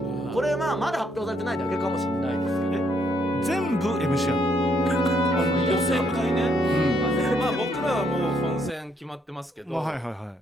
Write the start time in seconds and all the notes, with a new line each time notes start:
Already playing: C#2 F#3 C#4 F#4 A4
0.31 C#2 G#3 C#4 G#4
0.76 A4
1.18 F#2 A3 C#4 F#4 A4
2.26 B4
2.47 C#5
2.88 B4
3.53 A4
3.71 F2 B3 C#4 G#4
4.93 B4
5.33 A4
5.92 G#4
6.11 E2 A#3 C#4 F#4
6.51 G3
6.92 D2 F#3 B3 F#4
7.32 B4
7.73 C#2 F3 B3 C#4 A4
8.20 G#4
8.64 F#2 A3 C#4 G#4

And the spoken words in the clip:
これまあまだ発表されてないだけかもしれないですけど。い全部 MC やんの？予みたいですよ選会ね。うん。あのまあ僕らはもう本戦決まってますけど、まあはいはいはい。